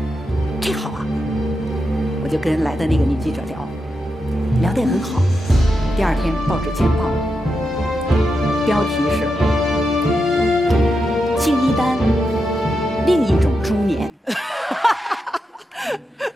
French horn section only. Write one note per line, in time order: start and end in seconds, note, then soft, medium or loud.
0.00 0.24 A3 soft
0.00 0.24 F4 soft
0.29 5.18 A#3 medium
0.29 5.14 G4 medium
5.50 6.11 A3 medium
6.16 6.81 D4 medium
6.80 7.45 A3 loud
7.44 8.10 C4 loud
8.09 9.37 D4 loud
9.38 10.03 D4 loud
10.05 10.70 F4 loud
10.69 11.34 A#3 loud
11.36 12.01 D4 loud
12.00 13.30 A3 loud
13.29 14.10 G3 medium